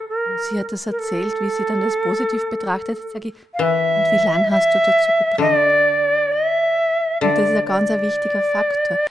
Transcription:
Already playing: D3
0.09 A#4
0.90 A#4
0.99 A4
3.54 F5
3.59 E3 E5
4.51 E5
5.38 D3 D5
6.32 E5
7.21 D3 D5
7.68 D5

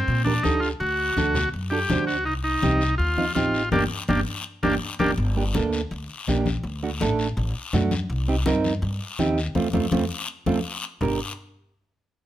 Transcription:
Already playing: C4
0.08 A#2, long guiro
0.24 D4 G4 A#4, high conga
0.43 D2 D4 D#4 G4 A4, high conga, short guiro
0.60 F4, short guiro
0.80 D2 F#4, long guiro
1.17 D2 D4 F#4 A4, high conga, short guiro
1.35 low conga, short guiro
1.53 F#2, long guiro
1.70 D4 F#4 G4 A4
1.90 D2 D4 F#4 C5, high conga, low conga, short guiro
2.07 F#4, short guiro
2.26 C2 D#4, long guiro
2.44 D#4
2.62 C2 C4 D#4 G4, high conga, short guiro
2.81 short guiro
2.98 D#2 F4, long guiro
3.18 C4 D#4 F4, high conga
3.35 A1 C4 D#4 F4 G4, high conga, short guiro
3.54 short guiro
3.72 G1 A#3 D4 G4, high conga, long guiro
4.08 G1 A#3 D4 G4, high conga, long guiro
4.63 G1 A#3 D4 G4, high conga, long guiro
4.99 G1 A#3 D4 G4, high conga, long guiro
5.17 G1, long guiro
5.36 A#3 D4 G4, high conga
5.54 D2 A#3 D4 A4, high conga, short guiro
5.73 short guiro
5.91 D2, high conga, long guiro
6.27 A#1 A#3 D4 G4, high conga, short guiro
6.46 high conga, short guiro
6.63 D2, long guiro
6.83 A3 D4 F#4, high conga
7.00 A1 A3 D4 A4, high conga, short guiro
7.19 short guiro
7.37 A1, high conga, long guiro
7.73 F#2 A3 D4 F#4, high conga, low conga, short guiro
7.91 high conga, short guiro
8.10 C2, long guiro
8.28 C4 D#4 G4, high conga
8.46 G2 C4 D#4 A#4, high conga, short guiro
8.64 high conga, short guiro
8.82 G2, high conga, long guiro
9.19 D#2 C4 D#4 G4, high conga, short guiro
9.38 short guiro
9.55 F2 A3 C4 F4, high conga, long guiro
9.73 F2 A3 C4 F4, high conga, long guiro
9.92 F2 A3 C4 F4, high conga, long guiro
10.46 F2 A3 C4 F4, high conga, long guiro
11.01 G1 D4 G4 A#4, low conga, long guiro

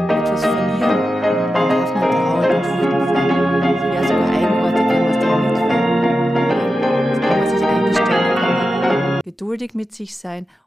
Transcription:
0.09 D#2 D#3 A#3 D#4 G4 D#5
0.42 A#3 D#4 G4 D#5
0.50 F#1
0.76 G1
0.81 A#3 D#4 G4 D#5
0.89 G#1 G#2 C4 D#4 G#4 D#5
1.22 C4 D#4 G#4 D#5
1.30 A#1
1.54 C4 D#4 G#4 F5 C6
1.69 C2 C4 D#4 G#4 D#5 A#5
1.95 G#5
2.02 C4 D#4 G#4 A#4
2.09 A#1 F5
2.36 D#5
2.42 C4 D#4 G#4 C5
2.49 C#2 C#3 F3 G#3 C#4 F4 G#4 F5
2.82 C#4 F4 G#4 C#5
2.90 C2
3.15 C#2 C#4 F4 G#4 F5
3.29 F2 C#4 F4 G#4 C#5
3.62 C#4 F4 G#4 F5
3.69 D#1
3.96 E1
4.02 C#4 F4 G#4 F5
4.09 F1 D#3 A3 C4 F4 A4 D#5
4.42 C4 F4 A4 D#5
4.50 A1
4.74 C4 F4 A4 F5 A5
4.89 C2 C4 F4 A4 F5 G5
5.16 F5
5.21 C4 F4 A4 C5
5.29 C#2 D#5 C6
5.55 A1 A4 F5
5.69 A#1 A#2 C#3 F3 A#3 C#4 F4 A#4 F5
6.02 C#4 F4 A#4 F5
6.10 C#2
6.35 C#4 F4 A#4 F5
6.49 A#1 A#2 D3 C4 D4 G4 G#4 C5 G5
6.82 D4 G#4 C5 G5
6.90 C#2
7.16 D2
7.22 D4 G#4 C5 G5
7.30 D#2 D#3 G3 A#3 D#4 G4 A#4 G5
7.62 D#4 G4 A#4 G5
7.71 A#1
7.95 D#4 G4 A#4 F5
8.09 G#1 G#2 F#3 C4 F#4 G#4 A#4 F5
8.37 F#4
8.42 C4 F#4 A#4 F5
8.51 C2
8.82 C4 F#4 A#4 F#5
8.89 C#2 C#3 F3 G#3 C#4 F4 G#4 F5

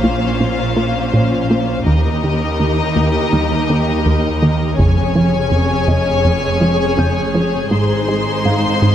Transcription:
Already playing: A#1 A#2 C#4 F4 C5 F5
0.03 A#2 A#3, taiko
0.40 A#2 C#4
0.76 A#3 F4
1.13 A#2 A#3 C#4 C5
1.50 A#3 F4
1.86 D#2 D#3 D#4 G4 A#4 D#5
2.24 D#3
2.60 D#2
2.96 D#2 D#3
3.33 D#2 G3
3.70 D#3 A#3
4.06 D#2 D#3
4.42 D#3 A#3
4.78 F1 F2 C#3 C#4 G#4 C#5 G#5, taiko
5.15 F3
5.52 F2
5.88 F2 C#3 D#5
6.25 F2 F3
6.61 F3 G#3
6.98 F2 C#3 G6
7.35 F3 G#3
7.71 G#1 G#2 G#3 D#4 C5 C6
8.08 G#3
8.45 G#2 F5
8.82 G#2 G#3

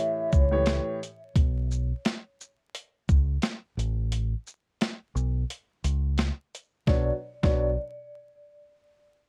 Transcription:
Already playing: A2 E3 G4 C#5 E5
0.30 C#2 C#5, kick, shaker
0.51 A2 E3 G4 C#5
0.66 snare, closed hi-hat
1.03 closed hi-hat, shaker
1.36 B1, kick, closed hi-hat
1.71 shaker
2.05 snare, closed hi-hat
2.41 shaker
2.75 closed hi-hat
3.09 C#2, kick, shaker
3.42 snare, closed hi-hat
3.77 A1, closed hi-hat, shaker
4.12 closed hi-hat
4.47 shaker
4.81 snare, closed hi-hat
5.15 B1, shaker
5.50 closed hi-hat
5.84 C#2, closed hi-hat, shaker
6.18 snare, closed hi-hat
6.55 closed hi-hat, shaker
6.87 B1 B2 F#3 D4 C#5 D5, kick, snare
7.43 B1 B2 F#3 D4 C#5 D5, kick, snare

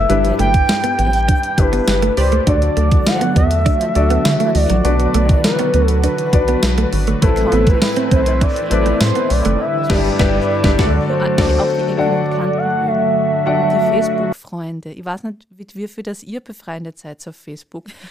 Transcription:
Already playing: C4 E4 A4 B4 E5
0.09 G1 G2 G3 D4 E4 G4 B4, closed hi-hat
0.24 muted clean electric guitar stroke, closed hi-hat
0.39 G1 A3 G5, closed hi-hat
0.54 kick, closed hi-hat
0.69 muted clean electric guitar stroke, snare, closed hi-hat, tambourine
0.84 B3, closed hi-hat
0.98 A1 B3, closed hi-hat
1.13 closed hi-hat
1.28 D4, kick, closed hi-hat
1.43 closed hi-hat
1.57 G1 D4 E4 G4 B4, muted clean electric guitar stroke, kick, closed hi-hat
1.73 B3, closed hi-hat
1.88 G1 E4 G4 B4, snare, closed hi-hat, tambourine
2.02 A3, closed hi-hat
2.17 C#2 G4 B4 C5 D5, muted clean electric guitar stroke, open hi-hat
2.32 A3, closed hi-hat
2.46 D2 D3 F#3 A3 D4 F#4 A4 D5, kick, closed hi-hat
2.62 muted clean electric guitar stroke, closed hi-hat
2.77 D2 A3, closed hi-hat
2.91 kick, closed hi-hat
3.07 F#5, muted clean electric guitar stroke, snare, closed hi-hat, tambourine
3.21 B3, closed hi-hat
3.36 E2 B3 E5, kick, closed hi-hat
3.51 closed hi-hat
3.66 D4, kick, closed hi-hat
3.81 closed hi-hat
3.95 D2 D4 F#4 A4 D5, muted clean electric guitar stroke, closed hi-hat
4.10 B3, closed hi-hat
4.25 D3, snare, closed hi-hat, tambourine
4.40 A3, closed hi-hat
4.55 D2 D5, muted clean electric guitar stroke, open hi-hat
4.70 A#1 F#3, closed hi-hat
4.84 B1 B2 D3 B3 D4 F#4 B4 D5, closed hi-hat
5.00 muted clean electric guitar stroke, closed hi-hat
5.14 B1 A3, closed hi-hat
5.29 kick, closed hi-hat
5.44 B4, muted clean electric guitar stroke, snare, closed hi-hat, tambourine
5.59 B3, closed hi-hat
5.74 D2 B3, closed hi-hat
5.88 A4, closed hi-hat
6.04 D4 B4, closed hi-hat
6.18 closed hi-hat
6.33 B1 D4 F#4 B4 D5, muted clean electric guitar stroke, kick, closed hi-hat
6.48 B3, closed hi-hat
6.63 B1, snare, closed hi-hat, tambourine
6.78 A3, closed hi-hat
6.93 G#1, muted clean electric guitar stroke, open hi-hat
7.07 A3, closed hi-hat
7.22 A1 A2 A3 C4 E4 A4 B4, kick, closed hi-hat
7.37 muted clean electric guitar stroke, closed hi-hat
7.52 A1 B3, closed hi-hat
7.67 B4, kick, closed hi-hat
7.82 muted clean electric guitar stroke, snare, closed hi-hat, tambourine
7.96 C4, closed hi-hat
8.11 B1 C4 C5, kick, closed hi-hat
8.26 closed hi-hat
8.41 D4 D5, kick, closed hi-hat
8.56 closed hi-hat
8.70 A1 C4 E4 A4 B4 D5, muted clean electric guitar stroke, closed hi-hat
8.86 C4, closed hi-hat
9.00 A2 C5, snare, closed hi-hat, tambourine
9.15 B3, closed hi-hat
9.30 B1 D5, muted clean electric guitar stroke, open hi-hat
9.45 F#1 A3, closed hi-hat
9.60 D3 G3 E4 E5
9.89 G1 G2 D4 E4 G4 B4 D5, kick, snare, crash
10.19 G1 G2 D4 E4 G4 B4 D5, kick, snare
10.63 G1 G2 D4 E4 G4 B4 D5, kick, snare
10.78 D2 D3 F#3 A3 D4 F#4 A4 D5, kick, snare
11.09 C5
11.38 D2 D4 F#4 A4 D5, kick, snare, crash
11.97 D3 F#3 A3 D4 F#4 A4 D5 F#5
12.57 F#5
12.87 E5
13.46 D4 F#4 A4 D5 F#5

